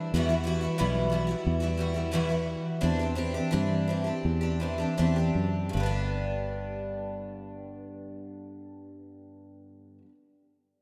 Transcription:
Already playing: twelve-string acoustic guitar G3 D4 E4
0.14 fingered electric bass E2, twelve-string acoustic guitar E2 B2 E3 G3 E4 F#4
0.29 twelve-string acoustic guitar E3 G3 E4 F#4
0.44 twelve-string acoustic guitar E3 G3 E4 F#4
0.61 twelve-string acoustic guitar E3 G3 E4 F#4
0.78 fingered electric bass B1, twelve-string acoustic guitar E2 B2 E3 G3 E4 F#4
1.10 twelve-string acoustic guitar E3 G3 E4
1.14 twelve-string acoustic guitar F#4
1.27 twelve-string acoustic guitar G3 E4 F#4
1.31 twelve-string acoustic guitar E3
1.46 fingered electric bass E2
1.60 twelve-string acoustic guitar E3 G3 E4 F#4
1.77 twelve-string acoustic guitar E3 G3 E4 F#4
1.94 twelve-string acoustic guitar E3 G3 E4 F#4
2.12 twelve-string acoustic guitar E2 B2 E3 G3 E4 F#4
2.29 twelve-string acoustic guitar E3 G3 E4 F#4
2.81 fingered electric bass E2, twelve-string acoustic guitar E3 C4 D4 G4
2.99 twelve-string acoustic guitar C4 D4 G4
3.15 twelve-string acoustic guitar E3 C4 D4 G4
3.34 twelve-string acoustic guitar C4 D4 G4
3.51 fingered electric bass G2, twelve-string acoustic guitar E3 C4 D4 G4
3.88 twelve-string acoustic guitar E3 C4 D4 G4
4.04 twelve-string acoustic guitar C4 D4 G4
4.25 fingered electric bass E2
4.41 twelve-string acoustic guitar C4 D4 G4
4.60 twelve-string acoustic guitar E3 C4 D4 G4
4.78 twelve-string acoustic guitar C4 D4 G4
4.97 fingered electric bass E2, twelve-string acoustic guitar E3 C4 D4 G4
5.16 twelve-string acoustic guitar C4 D4 G4
5.35 fingered electric bass F#2
5.69 twelve-string acoustic guitar G2 D3
5.75 fingered electric bass G1, twelve-string acoustic guitar G3
5.80 twelve-string acoustic guitar B3 D4
5.86 twelve-string acoustic guitar G4

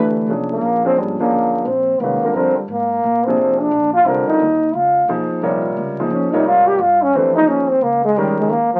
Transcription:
Already playing: upright bass D2, trombone D3, grand piano E3 A3 D4 G4 B4, soprano saxophone B4
0.27 upright bass C2, grand piano F3 A#3 C#4 D4 G#4
0.52 trombone A#3
0.61 upright bass A#1
0.85 grand piano F3 A#3 C#4 D4 G#4, trombone C4
0.96 upright bass G#1, trombone G3
1.18 grand piano F3 A#3 C#4 D4 G#4, trombone A#3, muted upright bass stroke
1.30 upright bass G1
1.65 upright bass A#1, trombone C4
2.00 upright bass C2, grand piano D#3 G#3 C#4 F#4 B4, trombone A#3
2.22 grand piano D3 G3 C4 F4 A#4, muted upright bass stroke
2.34 upright bass F2, grand piano D3 G3 C4 F4 A#4, trombone C4
2.57 trombone G3, muted upright bass stroke
2.68 upright bass G#2, trombone A#3
3.04 upright bass A#2
3.25 grand piano C3 F3 A#3 D4 G#4, trombone C4
3.37 upright bass F2
3.61 trombone D4
3.71 upright bass A#1
3.94 trombone F4
4.05 upright bass C2, grand piano D3 G3 C4 F4 A#4, trombone C4
4.27 trombone D#4, muted upright bass stroke
4.40 upright bass D#2
4.73 upright bass C#2, trombone F4
5.08 upright bass B1, grand piano F3 A#3 D#4 G#4 C5
5.30 muted upright bass stroke
5.42 upright bass A#1, grand piano C3 G3 F4 A#4 C#5
5.77 upright bass C#2
6.00 grand piano F3 A#3 D#4 G#4 C5
6.10 upright bass F2, trombone C#4
6.32 grand piano C3 G3 F4 A#4 C#5, trombone D#4, muted upright bass stroke
6.44 upright bass G#2, trombone F4
6.67 trombone G4
6.79 upright bass G2, trombone F4
7.02 trombone C#4
7.13 upright bass F2, grand piano E3 A3 D4 G4 B4, trombone C4
7.35 grand piano F3 A#3 D#4 G#4 C5, trombone D#4
7.47 upright bass D#2, trombone C#4
7.69 trombone C4
7.81 upright bass C#2, trombone A#3
8.05 trombone G#3
8.16 upright bass F2, grand piano D#3 G#3 C#4 G4 A#4, trombone G3
8.27 upright bass D#2
8.39 upright bass C#2, trombone G#3
8.49 upright bass D#2, trombone A#3
8.74 trombone F3

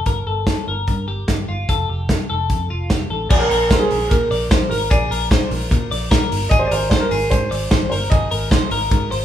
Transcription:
0.06 fingered electric bass G1, clean electric guitar A#4, kick, closed hi-hat
0.26 fingered electric bass G1, clean electric guitar A4
0.47 kick, snare, closed hi-hat
0.67 fingered electric bass G1, clean electric guitar A#4
0.87 fingered electric bass G2, kick, closed hi-hat
1.08 fingered electric bass G1, clean electric guitar G4
1.28 fingered electric bass G1, kick, snare, closed hi-hat
1.48 fingered electric bass G1, clean electric guitar F4
1.69 fingered electric bass F1, clean electric guitar A4, kick, closed hi-hat
1.89 fingered electric bass F1, clean electric guitar G4
2.09 kick, snare, closed hi-hat
2.30 fingered electric bass F1, clean electric guitar A4
2.50 fingered electric bass F2, kick, closed hi-hat
2.70 fingered electric bass F1, clean electric guitar F4
2.90 clean electric guitar G4, kick, snare, closed hi-hat
3.10 fingered electric bass A1, clean electric guitar A4
3.29 fingered electric bass A#1, clean electric guitar G#4, upright piano D5, kick, crash
3.39 upright piano A#4
3.50 fingered electric bass A#1, clean electric guitar A#4, open hi-hat
3.70 upright piano A#4, clean electric guitar C5, kick, snare, hi-hat pedal, ride
3.79 upright piano G#4
3.91 fingered electric bass A#1, clean electric guitar A#4, open hi-hat
4.09 fingered electric bass A#2, upright piano A#4, kick, hi-hat pedal, ride
4.31 fingered electric bass A#1, clean electric guitar D5, open hi-hat
4.51 fingered electric bass A#1, clean electric guitar C5, kick, snare, hi-hat pedal, ride
4.69 fingered electric bass G#1, upright piano A#4, clean electric guitar A#4, open hi-hat
4.90 fingered electric bass A#1, clean electric guitar G#4, upright piano D5, kick, hi-hat pedal, ride
5.11 fingered electric bass A#1, clean electric guitar A#4, open hi-hat
5.31 clean electric guitar C5, kick, snare, hi-hat pedal, ride
5.51 fingered electric bass A#1, clean electric guitar A#4, open hi-hat
5.71 fingered electric bass A#2, kick, hi-hat pedal, ride
5.91 fingered electric bass A#1, clean electric guitar D5, open hi-hat
6.11 clean electric guitar A#4, kick, snare, hi-hat pedal, ride
6.31 fingered electric bass G1, open hi-hat
6.49 fingered electric bass G#1, clean electric guitar G#4, upright piano D#5, kick, hi-hat pedal, ride
6.59 upright piano C5
6.66 upright piano D5
6.71 fingered electric bass G#1, clean electric guitar A#4, upright piano C5, open hi-hat
6.90 upright piano C5, clean electric guitar C5, kick, snare, ride
7.00 upright piano A#4
7.11 fingered electric bass G#1, clean electric guitar G#4, open hi-hat
7.30 fingered electric bass G#2, upright piano C5, kick, hi-hat pedal, ride
7.51 fingered electric bass G#1, clean electric guitar D5, open hi-hat
7.71 fingered electric bass G#1, clean electric guitar C5, kick, snare, hi-hat pedal, ride
7.90 fingered electric bass G1, clean electric guitar A#4, upright piano C5, open hi-hat
8.10 fingered electric bass G#1, clean electric guitar G#4, upright piano D#5, kick, hi-hat pedal, ride
8.31 fingered electric bass G#1, clean electric guitar A#4, open hi-hat
8.51 clean electric guitar C5, kick, snare, hi-hat pedal, ride
8.71 fingered electric bass G#1, clean electric guitar A#4, open hi-hat
8.91 fingered electric bass G#2, kick, hi-hat pedal, ride
9.11 fingered electric bass G#1, clean electric guitar C5, open hi-hat

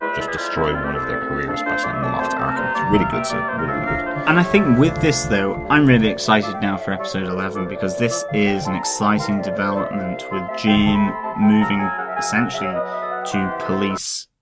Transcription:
Already playing: bassoon E2, flute E5
0.01 french horn G#3, clarinet E4, oboe B4
0.19 french horn G#3, clarinet E4, oboe A4
0.29 oboe G#4
0.37 bassoon F2, oboe F4, flute D5
0.55 french horn A3, clarinet C4, oboe E4
0.74 french horn A3, clarinet C4, oboe F4
0.84 oboe G4
0.93 bassoon C2, oboe A4, flute C5
1.11 french horn A3, clarinet C4, flute D5
1.30 french horn A3, clarinet C4, flute E5
1.47 bassoon F2, french horn A3, clarinet D4, oboe A4, flute F5
1.65 bassoon F2, french horn A3, clarinet D4, oboe C5
1.83 bassoon F2, french horn A3, clarinet D4, oboe D5
1.93 oboe E5
2.01 bassoon F#2, french horn A3, clarinet C4, oboe D5, flute A5
2.20 bassoon F#2, french horn A3, clarinet C4, oboe C5
2.38 bassoon F#2, french horn A3, clarinet C4, oboe A4
2.47 oboe A#4
2.56 bassoon G2, french horn G3, clarinet A#3, oboe C5, flute A#5
2.75 bassoon G2, french horn G3, clarinet A#3, oboe D5
2.93 bassoon G2, french horn G3, clarinet A#3, oboe E5
3.02 oboe F5
3.11 bassoon G2, french horn G3, clarinet A#3, oboe E5, flute G5
3.29 bassoon G2, french horn G3, clarinet A#3, oboe D5
3.49 bassoon G2, french horn G3, clarinet A#3, oboe C5
3.58 oboe A#4
3.67 bassoon A2, french horn F3, clarinet D4, oboe A4, flute F5
3.86 oboe A#4
4.06 oboe C5
4.16 oboe D5
4.25 bassoon A2, french horn G3, clarinet A3, oboe C#5, flute E5
4.56 oboe A4
4.65 oboe E4
4.84 bassoon D3, french horn F3, clarinet A3, oboe D4, flute F5
5.46 french horn F3
5.65 french horn G3
5.86 french horn A3
5.96 french horn A#3
6.05 bassoon D2, clarinet D5
6.25 clarinet E5
6.42 french horn F3, oboe A4, clarinet F5, flute D6
6.54 clarinet G5
6.62 bassoon A2, clarinet F5
6.81 clarinet E5
6.99 french horn G3, oboe A4, clarinet D5, flute C#6
7.09 clarinet C#5
7.18 bassoon D2, clarinet A#4
7.37 clarinet A4
7.55 french horn F3, oboe A4, clarinet A#4, flute D6
7.66 clarinet C5
7.73 bassoon A2, clarinet D5
8.10 french horn F3, oboe A4, flute D6
8.28 bassoon F2, clarinet F5
8.47 clarinet G5
8.65 french horn F3, oboe A4, clarinet A5, flute C6
8.75 clarinet A#5
8.83 bassoon C2, clarinet A5
9.01 clarinet G5
9.19 french horn E3, oboe A#4, clarinet F5, flute C6
9.30 clarinet E5
9.39 bassoon F2, clarinet D5
9.56 clarinet C5
9.75 french horn F3, oboe A4, clarinet D5, flute C6
9.84 clarinet E5
9.93 bassoon C2, clarinet F5
10.31 french horn F3, oboe A4, flute C6
10.48 bassoon C3, french horn A3, oboe A4, clarinet E5, flute C6
10.67 bassoon C3, french horn A3, oboe A4, clarinet G5, flute C6
10.85 bassoon C3, french horn A3, oboe A4, clarinet A5, flute C6
10.95 clarinet B5
11.04 bassoon C3, french horn A3, oboe A4, flute C6
11.23 bassoon C3, french horn A3, oboe A4, clarinet A5, flute C6
11.42 bassoon C3, french horn A3, oboe A4, clarinet G5, flute C6
11.52 clarinet A5
11.61 bassoon C#3, french horn F#3, oboe A#4, clarinet A#5, flute E6
11.79 bassoon C#3, french horn F#3, oboe A#4, clarinet G#5, flute E6
11.98 bassoon C#3, french horn F#3, oboe A#4, clarinet F#5, flute E6
12.07 clarinet E5
12.16 bassoon C#3, french horn F#3, oboe A#4, clarinet G#5, flute E6
12.35 bassoon C#3, french horn F#3, oboe A#4, clarinet F#5, flute E6
12.54 bassoon C#3, french horn F#3, oboe A#4, clarinet E5, flute E6
12.64 clarinet C#5
12.73 bassoon B2, french horn F#3, oboe B4, clarinet D#5, flute D#6
12.92 clarinet E5
13.02 oboe A4
13.12 clarinet F#5
13.23 clarinet G5
13.31 bassoon C3, french horn E3, oboe G4, clarinet F#5, flute C6
13.52 clarinet E5
13.62 oboe A4
13.71 clarinet C5
13.81 clarinet A4
13.89 bassoon B2, french horn G3, clarinet B4, oboe B4, flute E6

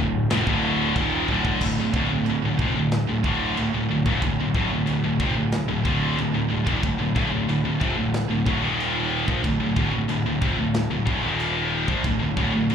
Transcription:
Already playing: picked electric bass D1, distorted electric guitar D2
0.00 distorted electric guitar A2
0.30 picked electric bass F1, distorted electric guitar F2 C3, snare, china
0.47 picked electric bass D1, distorted electric guitar D2 A2 D3, kick
0.96 picked electric bass D#1, distorted electric guitar D#2 A#2 D#3, kick, china
1.28 picked electric bass D1, distorted electric guitar D2 A2 D3, kick
1.45 kick
1.61 picked electric bass D1, distorted electric guitar D2 A2, kick, crash, china
1.78 picked electric bass D1, distorted electric guitar D2 A2
1.94 picked electric bass D1, distorted electric guitar D2 A2, kick
2.11 picked electric bass D1, distorted electric guitar D2 A2
2.24 picked electric bass D1, distorted electric guitar D2 A2, china
2.30 distorted electric guitar D2 A2
2.44 picked electric bass D1, distorted electric guitar D2 A2
2.59 picked electric bass F1, distorted electric guitar F2 C3, kick
2.73 distorted electric guitar D2 A2
2.77 picked electric bass D1, distorted electric guitar D2 A2
2.92 snare, china
3.08 picked electric bass D1, distorted electric guitar D2 A2
3.24 picked electric bass D1, distorted electric guitar D2 A2 D3, kick
3.57 picked electric bass D1, distorted electric guitar D2 A2, china
3.74 picked electric bass D1, distorted electric guitar D2 A2
3.90 picked electric bass D1, distorted electric guitar D2 A2
4.06 picked electric bass D#1, distorted electric guitar D#2 A#2, kick
4.22 picked electric bass D1, distorted electric guitar D2 A2, kick, china
4.39 picked electric bass D1, distorted electric guitar D2 A2
4.54 picked electric bass D1, distorted electric guitar D2 A2, kick
4.71 picked electric bass D1, distorted electric guitar D2 A2
4.86 picked electric bass D1, distorted electric guitar D2 A2, china
5.04 picked electric bass D1, distorted electric guitar D2 A2
5.20 picked electric bass F1, distorted electric guitar F2 C3, kick
5.35 picked electric bass D1, distorted electric guitar D2 A2
5.52 snare, china
5.68 picked electric bass D1, distorted electric guitar D2 A2
5.85 picked electric bass D1, distorted electric guitar D2 A2 D3, kick
6.18 picked electric bass D1, distorted electric guitar D2 A2, china
6.34 picked electric bass D1, distorted electric guitar D2 A2
6.50 picked electric bass D1, distorted electric guitar D2 A2
6.66 picked electric bass D#1, distorted electric guitar D#2 A#2, kick
6.82 picked electric bass D1, distorted electric guitar D2 A2, kick, china
6.98 picked electric bass D1, distorted electric guitar D2 A2
7.15 picked electric bass D1, distorted electric guitar D2 A2, kick
7.31 picked electric bass D1, distorted electric guitar D2 A2
7.48 picked electric bass D1, distorted electric guitar D2 A2, china
7.65 picked electric bass D1, distorted electric guitar D2 A2
7.80 picked electric bass F1, distorted electric guitar F2 C3, kick
7.96 picked electric bass D1, distorted electric guitar D2 A2
8.14 snare, china
8.30 picked electric bass D1, distorted electric guitar D2 A2
8.46 picked electric bass D1, distorted electric guitar D2 A2, kick
8.62 picked electric bass D#1, distorted electric guitar D#2 A#2 D#3
8.80 china
9.28 picked electric bass A#1, distorted electric guitar A#2 F3, kick
9.43 picked electric bass D1, distorted electric guitar D2 A2, kick, china
9.60 picked electric bass D1, distorted electric guitar D2 A2
9.76 picked electric bass D1, distorted electric guitar D2 A2, kick
9.93 picked electric bass D1, distorted electric guitar D2 A2
10.08 picked electric bass D1, distorted electric guitar D2 A2, china
10.26 picked electric bass D1, distorted electric guitar D2 A2
10.42 picked electric bass F1, distorted electric guitar F2 C3, kick
10.58 picked electric bass D1, distorted electric guitar D2 A2
10.74 snare, china
10.90 picked electric bass D1, distorted electric guitar D2 A2
11.06 picked electric bass D1, distorted electric guitar D2 A2, kick
11.22 picked electric bass D#1, distorted electric guitar D#2 A#2 D#3
11.40 china
11.88 picked electric bass A#1, distorted electric guitar A#2 F3, kick
12.04 picked electric bass D1, distorted electric guitar D2 A2, kick, china
12.19 picked electric bass D1, distorted electric guitar D2 A2
12.37 picked electric bass D1, distorted electric guitar D2 A2, kick
12.53 picked electric bass D1, distorted electric guitar D2 A2
12.70 picked electric bass D1, distorted electric guitar D2 A2, china

